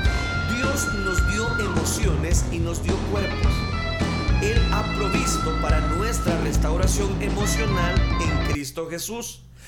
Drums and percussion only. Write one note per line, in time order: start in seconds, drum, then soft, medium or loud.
0.05 kick loud
0.05 open hi-hat medium
0.05 crash loud
0.62 snare loud
0.62 open hi-hat medium
1.18 kick loud
1.18 open hi-hat medium
1.62 snare soft
1.75 snare loud
1.75 open hi-hat medium
2.03 kick medium
2.31 kick loud
2.31 open hi-hat medium
2.87 snare loud
2.87 open hi-hat medium
3.43 kick loud
3.43 open hi-hat medium
4.00 snare loud
4.00 open hi-hat medium
4.28 kick medium
4.56 kick loud
4.56 open hi-hat medium
5.13 snare loud
5.13 open hi-hat medium
5.69 kick loud
5.69 open hi-hat medium
6.14 snare soft
6.26 snare loud
6.26 open hi-hat medium
6.55 kick medium
6.83 kick loud
6.83 snare medium
6.99 snare medium
7.28 snare medium
7.39 high tom medium
7.68 high tom medium
7.82 mid tom medium
7.97 kick loud
8.10 mid tom medium
8.25 mid tom loud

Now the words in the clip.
Dios nos dio emociones y nos dio cuerpos. Él ha provisto para nuestra restauración emocional en Cristo Jesús.